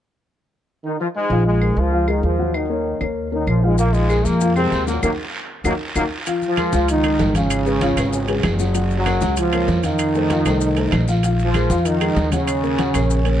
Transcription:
0.85 D#3 D#4
1.00 F3 F4
1.16 G#2 G#3
1.30 A#1 F3 F4 F5
1.46 G#2 G#3
1.61 G#3 G#4 A#4, claves
1.76 C#2 F3 F4
1.92 F3 F4 F5
2.08 D#3 G#3 D#4 G#4 A#4, claves
2.23 D#2 F3 F4
2.39 F#3 F#4 F#5
2.54 D#3 D#4, claves
2.70 A#3 A#4 C#5
3.01 D#2 A#3 A#4 C#5, claves
3.32 D#3 A#3 D#4 A#4 C#5
3.47 A#1 F3 F4, claves
3.63 G#2 F3 G#3 F4 F5
3.78 A#2 F3 A#3 F4 F5, long guiro, maracas
3.94 G#2 G#3, maracas
4.10 G#3 G#4 A#4, short guiro, claves, maracas
4.25 F2 A#2 A#3, short guiro, maracas
4.41 F3 F4 F5, long guiro, maracas
4.56 C3 G#3 C4 G#4 A#4, claves, maracas
4.72 D#2, short guiro, maracas
4.87 A#2 F#3 A#3 F#4 F#5, short guiro, maracas
5.03 D#2 D#3 F#3 A#3 D#4 F#4 A#4, long guiro, claves, maracas
5.64 D#2 D#3 F#3 A#3 D#4 F#4 A#4, long guiro, claves, maracas
5.95 D#2 D#3 F#3 A#3 D#4 F#4 A#4, long guiro, claves, maracas
6.26 F3 F4 F5, high conga, high timbale, long guiro, maracas
6.42 high conga, maracas
6.49 F3 F4
6.57 G#3 A#4, high conga, high timbale, low timbale, short guiro, claves, maracas
6.73 C#2 F3 F4 F5, high conga, short guiro, maracas
6.88 D#3 D#4, high conga, high timbale, long guiro, maracas
7.04 G#3 G#4 A#4, high conga, high timbale, claves, maracas
7.19 G#1, high conga, low timbale, short guiro, maracas
7.35 C#3 F3 C#4 F4 F5, high conga, high timbale, short guiro, maracas
7.50 high timbale, long guiro, claves, maracas
7.66 G#3 G#4 B4, high conga, maracas
7.81 F3 F4 F5, high conga, high timbale, low timbale, short guiro, maracas
7.97 G#1 G#3 G#4 B4, high timbale, short guiro, claves, maracas
8.13 high conga, long guiro, maracas
8.28 G#3 G#4 B4, high conga, high timbale, maracas
8.43 F#1, high conga, high timbale, low timbale, short guiro, claves, maracas
8.59 F#3 F#4 F#5, high conga, short guiro, maracas
8.75 F#3 F#4 F#5, high conga, high timbale, long guiro, maracas
8.90 high conga, maracas
8.97 F#2 F#3
9.06 A#3 A#4 C#5, high conga, high timbale, low timbale, short guiro, claves, maracas
9.21 C#2 F#3 F#4 F#5, high conga, short guiro, maracas
9.37 F3 F4, high conga, high timbale, long guiro, maracas
9.52 A#3 A#4 C#5, high conga, high timbale, claves, maracas
9.68 F2, high conga, low timbale, short guiro, maracas
9.83 D#3 F3 D#4 F4 F5, high conga, high timbale, short guiro, maracas
9.99 high conga, high timbale, long guiro, claves, maracas
10.15 A3 A4 C5, high conga, maracas
10.30 F3 F4 F5, high conga, high timbale, low timbale, short guiro, maracas
10.45 C2 A3 A4 C5, high timbale, short guiro, claves, maracas
10.61 high conga, long guiro, maracas
10.76 A3 A4 C5, high conga, high timbale, maracas
10.92 A#1, high conga, high timbale, low timbale, short guiro, claves, maracas
11.08 F3 F4 F5, high conga, short guiro, maracas
11.23 F3 F4 F5, high conga, high timbale, long guiro, maracas
11.39 high conga, maracas
11.45 F3 F4
11.54 G#3 G#4 A#4, high conga, high timbale, low timbale, short guiro, claves, maracas
11.70 F2 F3 F4 F5, high conga, short guiro, maracas
11.85 D#3 D#4, high conga, high timbale, long guiro, maracas
12.01 G#3 G#4 A#4, high conga, high timbale, claves, maracas
12.16 D#2, high conga, low timbale, short guiro, maracas
12.32 C#3 F#3 C#4 F#4 F#5, high conga, high timbale, short guiro, maracas
12.47 high conga, high timbale, long guiro, claves, maracas
12.63 A#3 A#4 C#5, high conga, maracas
12.78 F#3 F#4 F#5, high conga, high timbale, low timbale, short guiro, maracas
12.94 A#1 A#3 A#4 C#5, high timbale, short guiro, claves, maracas
13.10 high conga, long guiro, maracas
13.25 A#3 A#4 C#5, high conga, high timbale, maracas

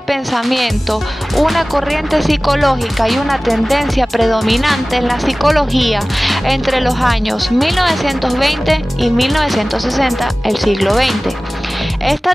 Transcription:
Already playing: F#2 F#3 A3 F#4
0.30 snare
0.43 snare
0.57 snare
0.70 F#1 F#3 C#4 G#4 A4, kick, closed hi-hat, crash, sub drop
0.90 closed hi-hat, shaker
1.01 F#4 C#5 F#5, kick
1.21 F#2, closed hi-hat
1.30 kick, snare, closed hi-hat
1.34 closed hi-hat
1.37 closed hi-hat
1.50 snare, clap, closed hi-hat
1.61 A1
1.70 closed hi-hat, shaker
1.90 closed hi-hat
2.10 open hi-hat
2.21 A1
2.30 kick, closed hi-hat
2.41 F#1
2.50 closed hi-hat, shaker
2.61 F#4 C#5 F#5, kick
2.81 F#2, closed hi-hat, shaker
2.90 kick, snare, closed hi-hat
2.94 closed hi-hat
2.97 closed hi-hat
3.10 snare, clap, closed hi-hat
3.21 A1
3.30 closed hi-hat
3.50 closed hi-hat
3.70 open hi-hat, shaker
3.81 A1, shaker
3.90 F#1, kick, closed hi-hat
4.10 closed hi-hat, shaker
4.21 F#4 C#5 F#5, kick
4.41 F#2, closed hi-hat
4.50 kick, snare, closed hi-hat
4.54 closed hi-hat
4.57 closed hi-hat
4.70 snare, clap, closed hi-hat
4.81 A1
4.90 closed hi-hat, shaker
5.10 closed hi-hat
5.30 open hi-hat
5.41 A1
5.50 kick, closed hi-hat
5.61 F#1
5.70 closed hi-hat, shaker
5.81 F#4 C#5 F#5, kick
6.01 F#2, closed hi-hat, shaker
6.10 kick, snare, closed hi-hat
6.14 closed hi-hat
6.17 closed hi-hat
6.30 snare, clap, closed hi-hat
6.41 F#1
6.50 closed hi-hat
6.61 F#1
6.70 closed hi-hat
6.81 A1
6.90 open hi-hat, shaker
7.01 shaker
7.10 F#1 B4, kick, closed hi-hat
7.30 closed hi-hat, shaker
7.41 F#4 C#5 F#5, kick
7.61 F#2, closed hi-hat
7.70 kick, snare, closed hi-hat
7.74 closed hi-hat
7.77 closed hi-hat
7.90 snare, clap, closed hi-hat
8.01 A1
8.10 closed hi-hat, shaker
8.30 closed hi-hat
8.50 open hi-hat
8.61 A1
8.70 kick, closed hi-hat
8.81 F#1
8.90 closed hi-hat, shaker
9.01 F#4 C#5 F#5, kick
9.21 F#2, closed hi-hat, shaker
9.30 kick, snare, closed hi-hat
9.34 closed hi-hat
9.37 closed hi-hat
9.50 snare, clap, closed hi-hat
9.61 A1
9.70 closed hi-hat
9.90 closed hi-hat
10.10 open hi-hat, shaker
10.21 A1, shaker
10.30 F#1, kick, closed hi-hat
10.50 closed hi-hat, shaker
10.61 F#4 C#5 F#5, kick
10.81 F#2, closed hi-hat
10.90 kick, snare, closed hi-hat
10.94 closed hi-hat
10.97 closed hi-hat
11.10 snare, clap, closed hi-hat
11.21 A1
11.30 closed hi-hat, shaker
11.50 closed hi-hat
11.70 open hi-hat
11.81 A1
11.90 kick, closed hi-hat
12.01 F#1
12.10 closed hi-hat, shaker

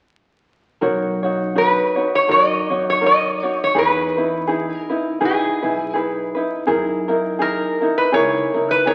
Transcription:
0.81 B1 D#4 F#4 A#4 C#5
1.23 D#4 F#4 C#5
1.55 D#4 F#4 B4 C#5
1.96 D#4 F#4 C#5
2.15 C#5
2.28 F#2 D#4 F#4 A#4 C#5 D#5
2.69 F#2 D#4 F#4 C#5
2.90 C#5
3.01 D#4 F#4 A#4 C#5
3.06 D#5
3.43 D#4 F#4 C#5
3.64 C#5
3.75 E2 D#4 E4 G#4 B4
4.17 D#4 E4 B4
4.47 D#4 E4 G#4 B4
4.75 A#4
4.89 D#4 E4 B4
5.21 B1 D#4 E4 G#4 B4
5.25 G#4
5.62 B1 D#4 E4 B4
5.94 D#4 E4 G#4 B4
6.35 D#4 E4 B4
6.67 F#2 D#4 E4 G#4 A#4
7.08 D#4 E4 A#4
7.39 D#4 E4 G#4 A#4
7.80 D#4 E4 A#4
7.98 B4
8.12 C#2 D#4 E4 G#4 A#4 C#5
8.54 C#2 D#4 E4 A#4
8.71 B4
8.86 D#4 E4 G#4 A#4 C#5

